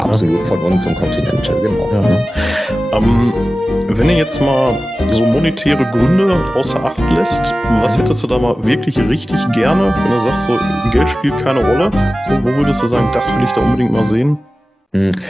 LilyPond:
<<
  \new Staff \with { instrumentName = "Violin section" } { \time 3/4 \key ees \major \tempo 4 = 182 r8 a'8 c''4 g''8 f''8 | \tuplet 3/2 { ees''4 d''8~ d''8 c''4 } bes'8. r16 | ees''8. f''16 ees''8. d''16 c''8. aes'16 | g'4 bes'4. r8 |
d''8. ees''16 d''4 f''4 | ees''2 r4 | \key c \minor r2. | r2. |
r2. | r2. | bes''4. d'''8 ees'''8. r16 | r2. |
r2. | r4 c'''8 aes''8 g''4 | g''8 r2 r8 | }
  \new Staff \with { instrumentName = "Bandoneon" } { \time 3/4 \key ees \major r2. | r2. | r2. | r2. |
r2. | r2 <ees'' g''>8. <c'' ees''>16~ | \key c \minor <c'' ees''>8. <bes' d''>4~ <bes' d''>16 <g' c''>8 <ees' g'>8 | <f' bes'>2. |
r2. | r4 <d'' g''>8 <d'' f''>8 <d'' g''>4~ | <d'' g''>2. | <fis' a'>8 <a' des''>8 <a' d''>8 <des'' e''>8 <d'' fis''>8 <e'' aes''>8 |
<ees'' g''>8 <f'' aes''>8 <ees'' g''>8 <c'' ees''>8 <d'' f''>8 <b' d''>8 | <g' c''>2~ <g' c''>8 r8 | c''8 r2 r8 | }
  \new Staff \with { instrumentName = "String section" } { \time 3/4 \key ees \major <c' f' a'>8 r8 <c' f' a'>8 r8 <c' f' a'>8 r8 | <ees' f' bes'>8 r8 <d' f' bes'>8 r8 <d' f' bes'>8 r8 | <c' ees' aes'>8 r8 <c' ees' aes'>8 r8 <c' ees' aes'>8 r8 | <ees' f' g'>8 r8 <ees' f' g'>8 r8 <ees' f' g'>8 r8 |
<d' f' bes'>8 r8 <d' f' bes'>8 r8 <d' f' bes'>8 r8 | <ees' g' c''>8 r8 <ees' g' c''>8 r8 <ees' g' c''>8 r8 | \key c \minor <c' ees' bes'>8 r8 <c' ees' bes'>8 r8 <c' ees' bes'>8 r8 | <bes d' f'>8 r8 <bes d' f'>8 r8 <bes d' f'>8 r8 |
<c' d' fis'>8 r8 <c' d' fis'>8 r8 <c' d' fis'>8 r8 | <b d' g'>8 r8 <b d' g'>8 r8 <b d' g'>8 r8 | <bes ees' g'>8 r8 <bes ees' g'>8 r8 <bes ees' g'>8 r8 | <a d' fis'>8 r8 <a d' fis'>8 r8 <a d' fis'>8 r8 |
<c' ees' g'>8 r8 <c' ees' g'>8 r8 <b f' g'>8 r8 | <c' d' ees'>8 r8 <c' d' ees'>8 r8 <c' d' ees'>8 r8 | <c' d' ees'>8 r2 r8 | }
  \new Staff \with { instrumentName = "Nylon-string guitar" } { \time 3/4 \key ees \major <f a c' f'>8 r8 <f a c' f'>8 r8 <f a c' f'>8 r8 | <ees bes ees' f'>8 r8 <d bes d' f'>8 r8 <d bes d' f'>8 r8 | <ees aes c' ees' aes'>8 r8 <ees aes c' ees' aes'>8 r8 <ees aes c' ees' aes'>8 r8 | <ees g bes f' g'>8 r8 <ees g bes f' g'>8 r8 <ees g bes f' g'>8 r8 |
<d bes d' f'>8 r8 <d bes d' f'>8 r8 <d bes d' f'>8 r8 | <ees g c' g'>8 r8 <ees g c' g'>8 r8 <ees g c' g'>8 r8 | \key c \minor <c ees bes c' g'>8 r8 <c ees bes c' g'>8 r8 <c ees bes c' g'>8 r8 | <d bes d' f'>8 r8 <d bes d' f'>8 r8 <d bes d' f'>8 r8 |
<d a c' fis'>8 r8 <d a c' fis'>8 r8 <d a c' fis'>8 r8 | <d g b d' g'>8 r8 <d g b d' g'>8 r8 <d g b d' g'>8 r8 | <ees g bes ees' g'>8 r8 <ees g bes ees' g'>8 r8 <ees g bes ees' g'>8 r8 | <d a d' fis'>8 r8 <d a d' fis'>8 r8 <d a d' fis'>8 r8 |
<c g c' ees' g'>8 r8 <c g c' ees' g'>8 r8 <g b f'>8 r8 | <c ees g d' g'>8 r8 <c ees g d' g'>8 r8 <c ees g d' g'>8 r8 | <c ees g d' g'>8 r2 r8 | }
  \new Staff \with { instrumentName = "Upright bass" } { \clef bass \time 3/4 \key ees \major a,,16. r8 r32 a,,16. r8 r32 a,,16. r16 g,,32 aes,,32 a,,32 | bes,,16. r8 r32 bes,,16. r8 r32 f,,16. r8 r32 | aes,,16. r8 r32 ees,16. r8 r32 aes,,16. r16 fes,,32 f,,32 ges,,32 | g,,16. r8 r32 g,,16. r8 r32 g,,16. r16 g,,32 aes,,32 a,,32 |
bes,,16. r8 r32 f,,16. r8 r32 bes,,16. r8 r32 | ees,16. r8 r32 bes,,16. r8 r32 ees,16. r8 r32 | \key c \minor c,16. r8 r32 g,,16. r8 r32 c,16. r8 r32 | bes,,16. r8 r32 f,,16. r8 r32 bes,,16. r8 r32 |
a,,16. r8 r32 a,,16. r8 r32 a,,16. r8 r32 | g,,16. r8 r32 d,16. r8 r32 g,,16. r16 c,32 des,32 d,32 | ees,16. r8 r32 bes,,16. r8 r32 ees,16. r16 b,,32 c,32 des,32 | d,16. r8 r32 a,,16. r8 r32 d,16. r16 e,,32 f,,32 fis,,32 |
g,,16. r8 r32 g,,16. r8 r32 g,,16. r8 r32 | c,16. r8 r32 g,,16. r8 r32 c,16. r8 r32 | c,8 r2 r8 | }
>>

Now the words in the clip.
absolut von uns und Kontinente, genau. Ja. Ne? Ähm, wenn ihr jetzt mal so monetäre Gründe außer Acht lässt, was Mhm. hättest du da mal wirklich richtig gerne, wenn du sagst, so Geld spielt keine Rolle? So, wo würdest du sagen, das will ich da unbedingt mal sehen? Hm,